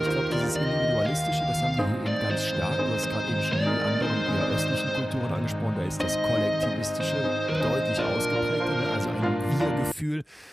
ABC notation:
X:1
M:4/4
L:1/16
Q:1/4=121
K:Ablyd
V:1 name="Lead electric guitar"
B2 d2 e4 f6 z2 | d2 c6 c4 d4 | c8 z8 | e6 z2 c4 c4 |
B8 z8 |]
V:2 name="Grand piano"
[EFGc]2 [EFGB] [EFGB]6- [EFGB] z4 [CEAc]2- | [CEAc]4- [CEAc] z [CEAc]6 z [CEAB]3 | [CEAc]2 [CEAc] [CEAd]6- [CEAd] z6 | [CEAc]3 [CEAc]2 [CEAe]4- [CEAe] [CEAc]3 [CEAe]3 |
[DFBd]3 [DFBd]2 [DFBc]4- [DFBc] [DFBf]3 [DFBd]3 |]
V:3 name="Grand piano" clef=bass
E,4 z8 z2 A,,2- | A,,4 z8 z2 A,,2- | A,,4 z12 | A,,6 z8 z2 |
B,,6 z8 z2 |]
V:4 name="String section"
[E,B,FG]12- [E,B,FG]2 [A,CE]2- | [A,CE]16- | [A,CE]16 | [A,CE]16 |
[F,B,D]16 |]
V:5 name="Fingered electric bass" clef=bass
E,,2 E,,2 E,,2 E,,2 E,,2 E,,2 E,,2 A,,,2- | A,,,2 A,,,2 A,,,2 A,,,2 A,,,2 A,,,2 A,,,2 A,,,2 | A,,,2 A,,,2 A,,,2 z2 A,,,2 A,,,2 A,,,2 A,,,2 | A,,,2 A,,,2 A,,,2 G,,,2 A,,,2 A,,,2 E,,2 =A,,,2 |
B,,,2 B,,,2 B,,,2 A,,,2 B,,,2 B,,,2 F,,2 D,,2 |]